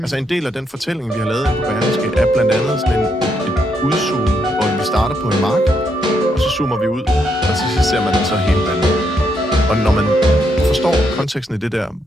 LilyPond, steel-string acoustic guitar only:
\new Staff \with { instrumentName = "Steel-string acoustic guitar" } { \time 4/4 \key d \mixolydian \tempo 4 = 171 r1 | <d a c' fis' a'>8 <c' fis' a'>8 <d a c' fis' a'>8 <c' fis' a'>8 <a c' fis' a'>8 <c' fis' a'>8 <d a c' fis' a'>8 <c' fis' a'>8 | <d a c' fis' a'>8 <c' fis' a'>8 <d a c' fis' a'>8 <c' fis' a'>8 <a c' fis' a'>8 <c' fis' a'>8 <d a c' fis' a'>8 <c' fis' a'>8 | <d a c' fis' a'>8 <c' fis' a'>8 <d a c' fis' a'>8 <c' fis' a'>8 <a c' fis' a'>8 <c' fis' a'>8 <d a c' fis' a'>8 <c' fis' a'>8 |
<d a c' fis' a'>8 <c' fis' a'>8 <d a c' fis' a'>8 <c' fis' a'>8 r2 | <d a c' fis' a'>8 <c' fis' a'>8 <a c' fis' a'>8 <c' fis' a'>8 <d a c' fis' a'>8 <c' fis' a'>8 <a c' fis' a'>8 <c' fis' a'>8 | <d a c' fis' a'>8 <c' fis' a'>8 <a c' fis' a'>8 <c' fis' a'>8 <d a c' fis' a'>8 <c' fis' a'>8 <a c' fis' a'>8 <c' fis' a'>8 | <d a c' fis' a'>8 <c' fis' a'>8 <a c' fis' a'>8 <c' fis' a'>8 <d a c' fis' a'>8 <c' fis' a'>8 <a c' fis' a'>8 <c' fis' a'>8 | }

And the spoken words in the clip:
altså en del af den fortælling, vi har lavet inde på Berlinske, er blandt andet sådan en, et, et udzoom, hvor vi starter på en mark, og så zoomer vi ud, og til sidst ser man så hele Danmark. Og når man forstår konteksten i det der,